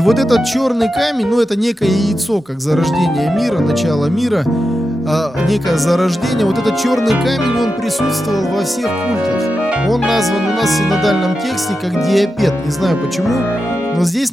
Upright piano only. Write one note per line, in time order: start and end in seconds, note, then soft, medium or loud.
0.07 0.40 F#2 medium
0.07 0.40 E3 medium
0.07 0.41 A#3 medium
0.07 0.36 D#5 medium
0.36 0.49 F#5 loud
0.52 0.80 E5 medium
0.81 0.94 F5 loud
0.96 1.24 F#5 loud
1.23 1.32 A#4 medium
1.82 2.15 F2 medium
1.82 2.16 E3 medium
1.82 2.16 A3 medium
2.70 3.54 D3 medium
2.70 3.54 F3 medium
2.70 3.54 C4 medium
2.83 2.98 A#5 medium
2.93 3.03 A5 loud
3.05 3.13 G5 medium
3.17 3.30 F5 medium
3.27 3.42 E5 medium
3.36 3.47 D5 medium
3.49 3.57 C5 medium
3.57 4.27 G2 medium
3.57 4.28 F3 soft
3.57 4.28 A#3 medium
3.57 3.73 A#4 medium
3.70 3.80 D5 medium
4.45 5.16 F#2 medium
4.45 5.16 E3 medium
4.45 5.16 A#3 medium
5.34 5.72 C#2 medium
5.77 6.09 C4 medium
5.77 6.09 C#4 soft
5.77 6.09 F4 medium
6.22 6.60 G#1 medium
6.22 6.60 C3 medium
6.65 6.97 C4 medium
6.65 6.97 C#4 medium
6.65 6.97 F4 medium
7.09 7.48 C#2 medium
7.09 7.48 F3 medium
7.54 7.85 B3 soft
7.54 7.85 C#4 soft
7.54 7.85 D4 soft
7.54 7.85 F4 medium
7.99 8.37 G#1 medium
8.42 8.73 B3 medium
8.42 8.74 C#4 soft
8.42 8.74 D4 medium
8.42 8.74 F4 medium
8.87 9.24 F#2 medium
9.31 9.61 F#3 medium
9.31 9.61 A#3 soft
9.31 9.62 D#4 medium
9.75 10.13 C#2 medium
10.18 10.49 F#3 medium
10.18 10.49 A#3 soft
10.18 10.50 D#4 medium
10.62 11.00 D#2 medium
10.62 11.00 D#3 medium
11.05 11.37 F#3 medium
11.05 11.37 C#4 soft
11.05 11.37 D#4 medium
11.51 11.89 G#2 medium
11.93 12.25 F#3 medium
11.93 12.25 G#3 soft
11.93 12.25 A#3 soft
11.93 12.25 C4 medium
12.37 12.76 C#2 medium
12.80 13.12 F3 medium
12.80 13.12 C4 medium
12.80 13.13 C#4 medium
13.25 13.64 A#1 medium
13.25 13.63 A#2 medium
13.68 14.00 G#3 medium
13.68 14.01 A#3 soft
13.68 14.01 C#4 medium